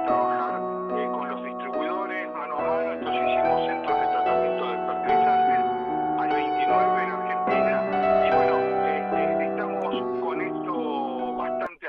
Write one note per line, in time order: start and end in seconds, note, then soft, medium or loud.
0.00 0.12 E3 soft
0.00 0.12 C4 soft
0.00 0.12 E4 medium
0.00 0.12 A4 medium
0.00 0.12 E5 medium
0.00 0.12 F#5 medium
0.08 2.55 B2 medium
0.08 0.87 F#4 medium
0.08 0.86 D#5 medium
0.49 2.12 F#3 medium
0.89 2.55 B3 soft
0.89 1.71 F#4 medium
0.89 1.70 D#5 medium
1.73 2.56 D#4 soft
1.73 2.56 F#4 medium
1.73 2.61 D#5 medium
2.58 5.02 E2 medium
2.58 3.04 B4 medium
2.58 3.08 E5 medium
3.01 4.62 B2 soft
3.07 3.16 F#5 medium
3.15 3.25 E5 medium
3.24 3.34 D#5 medium
3.32 3.43 E5 medium
3.37 3.44 A5 medium
3.43 5.02 E3 soft
3.43 3.84 B4 medium
3.43 3.87 G5 medium
3.88 4.25 A4 medium
3.88 4.25 F#5 medium
4.26 5.04 F#3 medium
4.26 5.04 B4 medium
4.26 5.09 E5 medium
5.05 7.43 D#2 medium
5.05 6.27 A4 medium
5.05 6.29 F#5 medium
5.48 7.04 B2 medium
5.88 7.43 D#3 medium
6.31 6.67 A4 medium
6.31 6.71 F#5 medium
6.68 7.44 F#3 medium
6.68 7.44 F#4 medium
6.68 7.50 D#5 medium
7.47 9.87 C2 medium
7.47 7.91 G4 medium
7.47 7.95 E5 medium
7.87 9.46 G2 medium
7.93 8.01 F#5 medium
8.03 8.11 E5 medium
8.10 8.19 D#5 medium
8.21 8.29 E5 medium
8.29 9.88 C3 medium
8.29 9.08 B4 medium
8.29 9.14 G5 medium
9.12 9.90 E3 medium
9.12 11.66 G4 medium
9.12 11.40 E5 medium
9.93 11.62 B2 medium
10.34 11.61 D#3 soft
10.75 11.62 B3 soft
11.19 11.40 F#5 medium
11.42 11.63 E5 medium